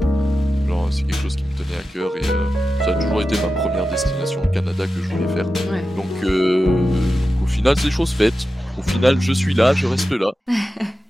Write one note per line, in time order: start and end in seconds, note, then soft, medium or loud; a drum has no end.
0.00 1.81 C#2 medium
0.00 2.21 F3 soft
0.00 2.22 G#3 soft
0.00 2.22 A#3 soft
0.00 2.23 C#4 soft
0.00 2.23 D#4 soft
0.00 2.01 A#4 medium
0.00 2.24 B4 medium
0.00 2.24 C#5 medium
0.00 2.24 D#5 medium
0.00 brush sweep soft
1.12 brush sweep soft
1.12 snare soft
1.12 hi-hat pedal soft
1.84 muted upright bass stroke soft
2.01 2.21 A#4 medium
2.21 4.01 C#2 medium
2.21 brush sweep soft
2.21 snare soft
2.28 2.61 B4 medium
2.55 2.92 C#5 medium
2.80 3.06 E5 medium
2.94 4.44 E3 soft
2.94 4.44 G#3 soft
2.94 4.44 B3 soft
2.94 4.45 D#4 medium
3.11 3.31 D5 medium
3.33 brush sweep soft
3.33 snare soft
3.33 hi-hat pedal soft
3.37 3.59 D#5 medium
3.56 3.69 E5 medium
3.74 4.07 D#5 medium
3.93 4.18 C#5 medium
4.05 4.41 C#3 medium
4.22 5.53 A#4 medium
4.43 6.24 F#2 medium
4.43 brush sweep soft
5.12 6.64 E3 soft
5.12 6.65 G#3 soft
5.19 6.65 A#3 soft
5.19 6.69 D#4 medium
5.55 6.06 A#4 soft
5.55 brush sweep soft
5.55 snare soft
5.55 hi-hat pedal soft
5.82 6.29 G#4 soft
6.10 6.45 F#4 soft
6.28 muted upright bass stroke soft
6.39 6.77 E4 soft
6.63 8.84 B1 medium
6.63 10.13 D#3 soft
6.63 8.85 F#3 soft
6.63 10.13 A#3 soft
6.63 brush sweep soft
6.68 10.13 C#4 medium
7.77 brush sweep soft
7.77 snare soft
7.77 hi-hat pedal soft
8.86 10.13 F#2 medium
8.86 10.13 F#3 soft
8.86 10.13 B3 soft
8.86 brush sweep soft
8.86 snare soft
9.98 brush sweep soft
9.98 snare soft
9.98 hi-hat pedal soft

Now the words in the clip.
genre, c'est quelque chose qui me tenait à cœur et ça a toujours été ma première destination, le Canada, que je voulais faire. Donc, euh, donc au final, c'est chose faite. Au final, je suis là, je reste là.